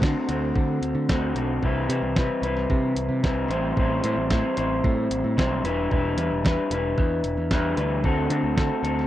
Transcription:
0.02 picked electric bass D3, clean electric guitar D3 A3 C4 F#4, kick, snare
0.29 picked electric bass D2, clean electric guitar A3 C4 F#4, closed hi-hat
0.56 picked electric bass D3, kick
0.82 picked electric bass D2, closed hi-hat
0.95 picked electric bass D3
1.09 picked electric bass D2, clean electric guitar D3 A3 C4 F#4, kick, snare
1.35 picked electric bass B1, clean electric guitar A3 C4 F#4, closed hi-hat
1.63 picked electric bass C2, clean electric guitar C3 E3 G3 C4 E4 B4, kick
1.89 picked electric bass C3, clean electric guitar G3 C4 E4 B4, closed hi-hat
2.02 picked electric bass C2
2.16 picked electric bass C3, clean electric guitar G3 C4 E4 B4, kick, snare
2.42 picked electric bass C2, clean electric guitar G3 C4 E4 B4, closed hi-hat
2.57 snare
2.70 picked electric bass C3, kick
2.96 picked electric bass C2, closed hi-hat
3.09 picked electric bass C3
3.23 picked electric bass C2, clean electric guitar C3 E3 G3 C4 E4 B4, kick, snare
3.48 picked electric bass A1, clean electric guitar A2 E3 G3 C4 E4 C5, closed hi-hat
3.77 picked electric bass A1, clean electric guitar A2 E3 G3 C4 E4 C5, kick
4.04 picked electric bass A2, clean electric guitar G3 C4 E4 C5, closed hi-hat
4.16 picked electric bass A1
4.30 picked electric bass A2, clean electric guitar G3 C4 E4 C5, kick, snare
4.57 picked electric bass A1, clean electric guitar G3 C4 E4 C5, closed hi-hat
4.84 picked electric bass A2, kick
5.11 picked electric bass A1, closed hi-hat
5.24 picked electric bass A2
5.37 picked electric bass B1, clean electric guitar A2 E3 G3 C4 E4 C5, kick, snare
5.64 picked electric bass E1, clean electric guitar E3 G3 D4 E4 B4, closed hi-hat
5.90 picked electric bass E1, clean electric guitar E3 G3 D4 E4 B4, kick
6.17 picked electric bass E2, clean electric guitar D4 E4 B4, closed hi-hat
6.31 picked electric bass E1
6.45 picked electric bass E2, clean electric guitar G3 D4 E4 B4, kick, snare
6.71 picked electric bass E1, clean electric guitar D4 E4 B4, snare, closed hi-hat
6.98 picked electric bass E2, kick
7.24 picked electric bass E1, closed hi-hat
7.37 picked electric bass E2
7.51 picked electric bass E2, clean electric guitar E3 G3 D4 E4 B4, kick, snare
7.77 picked electric bass D2, clean electric guitar D4 E4 B4, closed hi-hat
8.04 picked electric bass D2, clean electric guitar D3 A3 C4 F#4 A4, kick
8.30 picked electric bass D3, clean electric guitar C4 F#4 A4, closed hi-hat
8.43 picked electric bass D2
8.56 picked electric bass D3, clean electric guitar A3 C4 F#4 A4, kick, snare
8.83 picked electric bass D2, clean electric guitar C4 F#4 A4, closed hi-hat
8.99 snare

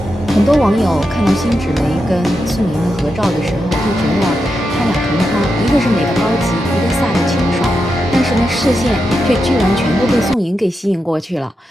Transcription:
0.03 fingered electric bass F1, cello G#3
0.28 fingered electric bass F1, snare, open hi-hat
0.52 cello D4, kick
0.75 fingered electric bass F1, cello C4, open hi-hat
1.01 fingered electric bass F1, cello D4, kick
1.27 fingered electric bass F1, snare, open hi-hat
1.50 fingered electric bass F1, cello C4, kick
1.76 fingered electric bass D#1, kick, open hi-hat
2.01 cello A#3
2.25 fingered electric bass D#1, snare, open hi-hat
2.48 cello A3, kick
2.73 fingered electric bass A#1, cello G3, open hi-hat
2.99 kick
3.23 fingered electric bass A#1, snare, open hi-hat
3.48 kick
3.71 fingered electric bass D1, clean electric guitar D2 A2 D3 A3 F4, overdriven electric guitar D2 A2 D3, cello A3, kick, open hi-hat
3.96 fingered electric bass D1, overdriven electric guitar D2 A2 D3, clean electric guitar D3 A3 F4
4.09 cello C4
4.20 fingered electric bass D1, overdriven electric guitar D2 A2 D3, clean electric guitar A2 D3 A3 F4, snare, open hi-hat
4.44 overdriven electric guitar D2 A2 D3, clean electric guitar A3 F4, cello D4, kick
4.49 clean electric guitar D3
4.69 fingered electric bass D1, overdriven electric guitar D2 A2 D3, open hi-hat
4.94 fingered electric bass D1, overdriven electric guitar D2 A2 D3, clean electric guitar D3 A3 F4, cello D4, kick
5.17 fingered electric bass D1, overdriven electric guitar D2 A2 D3, clean electric guitar D2 A2, cello C4, snare, open hi-hat
5.21 clean electric guitar D3 A3 F4
5.41 fingered electric bass A1, overdriven electric guitar D2 A2 D3, cello A#3, kick
5.56 snare
5.66 fingered electric bass A#1, overdriven electric guitar A#2 F3 A#3, clean electric guitar A#2 F3 A#3 C#4, kick, open hi-hat
5.70 clean electric guitar F4 A#4
5.90 overdriven electric guitar A#2 F3 A#3, clean electric guitar A#3 C#4 F4 A#4, cello C#4
6.15 fingered electric bass A#1, overdriven electric guitar A#2 F3 A#3, clean electric guitar A#3 C#4 F4 A#4, snare, open hi-hat
6.39 overdriven electric guitar A#2 F3 A#3, clean electric guitar A#3 C#4 F4 A#4, kick
6.64 fingered electric bass F2, overdriven electric guitar A#2 F3 A#3, cello C#4, open hi-hat
6.88 overdriven electric guitar A#2 F3 A#3, clean electric guitar A#3 C#4 F4 A#4, cello C#4, kick
7.13 fingered electric bass F2, clean electric guitar A#2 F3 A#3 C#4 F4 A#4, overdriven electric guitar A#2 F3 A#3, cello C#4, snare, open hi-hat
7.39 overdriven electric guitar A#2 F3 A#3, kick
7.62 fingered electric bass F1, overdriven electric guitar F2 C3 F3, clean electric guitar F2 C3 F3 G#3 C4 F4, cello F3, kick, open hi-hat
7.87 fingered electric bass F1, overdriven electric guitar F2 C3 F3, clean electric guitar F3 G#3 C4 F4
7.92 cello F3
8.10 fingered electric bass F1, overdriven electric guitar F2 C3 F3, clean electric guitar F3 G#3 C4, snare, open hi-hat
8.15 clean electric guitar F4
8.35 overdriven electric guitar F2 C3 F3, clean electric guitar F3 G#3 C4 F4, kick
8.41 cello A#3
8.59 fingered electric bass F1, overdriven electric guitar F2 C3 F3, open hi-hat
8.84 fingered electric bass F1, overdriven electric guitar F2 C3 F3, clean electric guitar G#3 C4 F4, kick
8.89 clean electric guitar F3, cello G#3
9.08 fingered electric bass F1, overdriven electric guitar F2 C3 F3, clean electric guitar F2 C3 F3, snare, open hi-hat
9.13 clean electric guitar G#3 C4 F4
9.34 fingered electric bass F1, overdriven electric guitar F2 C3 F3, cello F3, kick
9.49 snare
9.58 fingered electric bass D#1, overdriven electric guitar D#2 A#2 D#3, clean electric guitar D#2 A#2, kick, open hi-hat
9.62 clean electric guitar D#3 G3 G4, cello G3
9.83 overdriven electric guitar D#2 A#2 D#3, clean electric guitar G3 G4
9.87 clean electric guitar D#3
10.07 fingered electric bass D#1, overdriven electric guitar D#2 A#2 D#3, clean electric guitar A#2 D#3 G3, snare, open hi-hat
10.11 clean electric guitar G4

